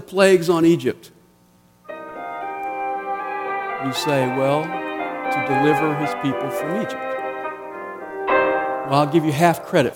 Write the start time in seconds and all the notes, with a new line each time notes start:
1.88 C2 D#4 D#5
2.16 C4 F5
2.42 D#4 G4 G5
2.67 C4 D#4 G4
2.94 G2
3.19 D#4 G4 G#5
3.45 D2 B3 G5
3.70 B3 F5
3.95 F4 B4 A5
4.21 D#2 C4 D#4 G5
4.48 C4
4.73 D#4 G4 D#5
4.99 F2 C4 D4 F5
5.24 C4 G5
5.51 D4 G#4 G#5
5.77 G2 B3 G5
6.03 B3 F5
6.29 F4 G4 D5
6.58 C2 C4 D#5
6.88 C4
7.17 D#4 G4
7.43 D#4 G4
7.71 G2 F4
8.00 D#4 G4
8.28 C2 C3 D#3 C4 D#4 G4 C5 D#5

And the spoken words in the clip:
plagues on Egypt? you say, well, to deliver his people from Egypt. Well, I'll give you half credit